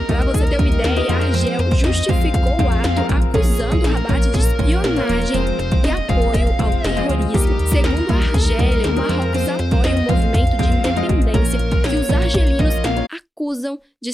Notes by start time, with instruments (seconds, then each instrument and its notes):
Already playing: grand piano A#3 D#4 G4 D#5, lead electric guitar A#4
0.08 analog synth bass D#2, clean electric guitar G3 A#3 D#4 G4, grand piano A#3 D#4 G4 D#5, kick, closed hi-hat
0.21 muted clean electric guitar stroke, closed hi-hat
0.34 analog synth bass D#2, lead electric guitar A#4, muted clean electric guitar stroke, kick, closed hi-hat
0.46 muted clean electric guitar stroke, closed hi-hat
0.58 analog synth bass D#2, clean electric guitar G3 A#3 D#4 G4, grand piano A#3 D#4 G4 D#5, kick, closed hi-hat
0.71 clean electric guitar G3 A#3 D#4 G4, closed hi-hat
0.84 analog synth bass D#2, muted clean electric guitar stroke, snare, closed hi-hat
0.96 grand piano A#3 D#4 G4 D#5, muted clean electric guitar stroke, closed hi-hat
1.08 analog synth bass F2, clean electric guitar F3 G#3 C4 F4, grand piano G#3 C4 F4 C5, closed hi-hat
1.21 muted clean electric guitar stroke, closed hi-hat
1.33 clean electric guitar F3 G#3 C4 F4, lead electric guitar C5, closed hi-hat
1.47 closed hi-hat
1.59 analog synth bass F2, lead electric guitar C5, muted clean electric guitar stroke, closed hi-hat
1.71 clean electric guitar F3 G#3 C4 F4, kick, closed hi-hat
1.84 analog synth bass F2, lead electric guitar D#5, snare, closed hi-hat
1.96 muted clean electric guitar stroke, closed hi-hat
2.08 analog synth bass F2, clean electric guitar F3 G#3 C4 F4, grand piano G#3 C4 F4 C5, lead electric guitar F5, kick, closed hi-hat
2.21 muted clean electric guitar stroke, closed hi-hat
2.34 analog synth bass F2, lead electric guitar F5, muted clean electric guitar stroke, kick, closed hi-hat
2.46 muted clean electric guitar stroke, closed hi-hat
2.59 analog synth bass F2, clean electric guitar F3 G#3 C4 F4, grand piano G#3 C4 F4 C5, kick, closed hi-hat
2.71 clean electric guitar F3 G#3 C4 F4, closed hi-hat
2.84 analog synth bass F2, snare, closed hi-hat
2.96 clean electric guitar F3 G#3 C4 F4, grand piano G#3 C4 F4 A#4, closed hi-hat
3.09 analog synth bass A1, clean electric guitar F3 G#3 C4 F4, kick, closed hi-hat
3.21 muted clean electric guitar stroke, closed hi-hat
3.34 analog synth bass A#1, clean electric guitar F3 A#3 C#4 F4, grand piano A#3 C#4 F4 C#5, lead electric guitar G#4, kick, closed hi-hat
3.47 closed hi-hat
3.59 analog synth bass A#1, muted clean electric guitar stroke, closed hi-hat
3.71 clean electric guitar F3 A#3 C#4 F4, kick, closed hi-hat
3.84 analog synth bass A#1, lead electric guitar A#4, muted clean electric guitar stroke, snare, closed hi-hat
3.97 muted clean electric guitar stroke, closed hi-hat
4.08 analog synth bass A#1, clean electric guitar F3 A#3 C#4 F4, grand piano A#3 C#4 F4 C#5, kick, closed hi-hat
4.22 muted clean electric guitar stroke, closed hi-hat
4.34 analog synth bass A#1, lead electric guitar A#4, muted clean electric guitar stroke, kick, closed hi-hat
4.47 muted clean electric guitar stroke, closed hi-hat
4.59 analog synth bass A#1, clean electric guitar F3 A#3 C#4 F4, grand piano A#3 C#4 F4 C#5, kick, closed hi-hat
4.71 clean electric guitar F3 A#3 C#4 F4, closed hi-hat
4.84 analog synth bass A#1, muted clean electric guitar stroke, snare, closed hi-hat
4.96 grand piano A#3 C#4 F4 C#5, muted clean electric guitar stroke, closed hi-hat
5.09 analog synth bass E1, clean electric guitar F3 A#3 C#4 F4, closed hi-hat
5.22 muted clean electric guitar stroke, closed hi-hat
5.34 analog synth bass F1, clean electric guitar F3 G#3 C4 F4, grand piano G#3 C4 F4 A#4, lead electric guitar C5, closed hi-hat
5.41 grand piano C5
5.47 closed hi-hat
5.59 analog synth bass F1, lead electric guitar C5, muted clean electric guitar stroke, closed hi-hat
5.71 clean electric guitar F3 G#3 C4 F4, kick, closed hi-hat
5.84 analog synth bass F1, lead electric guitar D#5, snare, closed hi-hat
5.97 muted clean electric guitar stroke, closed hi-hat
6.09 analog synth bass F1, clean electric guitar F3 G#3 C4 F4, grand piano G#3 C4 F4 G#4, lead electric guitar F5, kick, closed hi-hat
6.22 muted clean electric guitar stroke, closed hi-hat
6.34 analog synth bass F1, lead electric guitar F5, muted clean electric guitar stroke, kick, closed hi-hat
6.47 muted clean electric guitar stroke, closed hi-hat
6.59 analog synth bass F1, clean electric guitar F3 G#3 C4 F4, grand piano G#3 C4 F4 C5, kick, closed hi-hat
6.71 clean electric guitar F3 G#3 C4 F4, closed hi-hat
6.84 analog synth bass F1, lead electric guitar D#5, muted clean electric guitar stroke, snare, closed hi-hat
6.96 clean electric guitar F3 G#3 C4 F4, grand piano G#3 C4 F4 G#4, closed hi-hat
7.09 analog synth bass D2, clean electric guitar F3 G#3 C4 F4, closed hi-hat
7.21 muted clean electric guitar stroke, closed hi-hat
7.34 analog synth bass D#2, clean electric guitar G3 A#3 D#4 G4, grand piano G3 A#3 D#4 A#4, lead electric guitar G4, kick, closed hi-hat
7.47 closed hi-hat
7.59 analog synth bass D#2, muted clean electric guitar stroke, closed hi-hat
7.71 clean electric guitar G3 A#3 D#4 G4, kick, closed hi-hat
7.84 analog synth bass D#2, lead electric guitar A#4, muted clean electric guitar stroke, snare, closed hi-hat
7.96 muted clean electric guitar stroke, closed hi-hat
8.08 analog synth bass D#2, grand piano G3 A#3 D#4 A#4, clean electric guitar G3 A#3 D#4 G4, kick, closed hi-hat
8.21 muted clean electric guitar stroke, closed hi-hat
8.34 analog synth bass D#2, lead electric guitar A#4, muted clean electric guitar stroke, kick, closed hi-hat
8.46 muted clean electric guitar stroke, closed hi-hat
8.58 analog synth bass D#2, clean electric guitar G3 A#3 D#4 G4, grand piano G3 A#3 D#4 A#4, kick, closed hi-hat
8.71 clean electric guitar G3 A#3 D#4 G4, closed hi-hat
8.84 analog synth bass D#2, muted clean electric guitar stroke, snare, closed hi-hat
8.96 grand piano G3 A#3 D#4 A#4, muted clean electric guitar stroke, closed hi-hat
9.09 analog synth bass F2, clean electric guitar F3 G#3 C4 F4, grand piano G#3 C4 F4 C5, closed hi-hat
9.21 muted clean electric guitar stroke, closed hi-hat
9.34 clean electric guitar F3 G#3 C4 F4, lead electric guitar C5, closed hi-hat
9.47 closed hi-hat
9.59 analog synth bass F2, lead electric guitar C5, muted clean electric guitar stroke, closed hi-hat
9.71 clean electric guitar F3 G#3 C4 F4, kick, closed hi-hat
9.84 analog synth bass F2, lead electric guitar D#5, muted clean electric guitar stroke, snare, closed hi-hat
9.96 muted clean electric guitar stroke, closed hi-hat
10.09 analog synth bass F2, clean electric guitar F3 G#3 C4 F4, grand piano G#3 C4 F4 C5, lead electric guitar F5, kick, closed hi-hat
10.21 muted clean electric guitar stroke, closed hi-hat
10.34 analog synth bass F2, lead electric guitar F5, muted clean electric guitar stroke, kick, closed hi-hat
10.46 muted clean electric guitar stroke, closed hi-hat
10.59 analog synth bass F2, clean electric guitar F3 G#3 C4 F4, grand piano G#3 C4 F4 C5, kick, closed hi-hat
10.71 clean electric guitar F3 G#3 C4 F4, closed hi-hat
10.84 analog synth bass F2, muted clean electric guitar stroke, snare, closed hi-hat
10.96 clean electric guitar F3 G#3 C4 F4, grand piano G#3 C4 F4 D#5, closed hi-hat
11.09 analog synth bass A1, clean electric guitar F3 G#3 C4 F4, kick, closed hi-hat
11.21 muted clean electric guitar stroke, closed hi-hat
11.33 analog synth bass A#1, clean electric guitar F3 A#3 C#4 F4, grand piano A#3 C#4 F4 C#5, lead electric guitar A#4, kick, closed hi-hat
11.47 closed hi-hat
11.59 analog synth bass A#1, muted clean electric guitar stroke, closed hi-hat
11.71 clean electric guitar F3 A#3 C#4 F4, kick, closed hi-hat
11.84 analog synth bass A#1, lead electric guitar C#5, muted clean electric guitar stroke, snare, closed hi-hat
11.96 muted clean electric guitar stroke, closed hi-hat
12.09 analog synth bass A#1, clean electric guitar F3 A#3 C#4 F4, grand piano A#3 C#4 F4 C#5, kick, closed hi-hat
12.22 muted clean electric guitar stroke, closed hi-hat
12.34 analog synth bass A#1, lead electric guitar C#5, muted clean electric guitar stroke, kick, closed hi-hat
12.47 muted clean electric guitar stroke, closed hi-hat
12.59 analog synth bass A#1, clean electric guitar F3 A#3 C#4 F4, grand piano A#3 C#4 F4 C#5, lead electric guitar D#5, kick, closed hi-hat
12.71 clean electric guitar F3 A#3 C#4 F4, closed hi-hat
12.84 analog synth bass A#1, lead electric guitar F5, muted clean electric guitar stroke, snare, closed hi-hat
12.96 grand piano A#3 C#4 F4 C#5, muted clean electric guitar stroke, closed hi-hat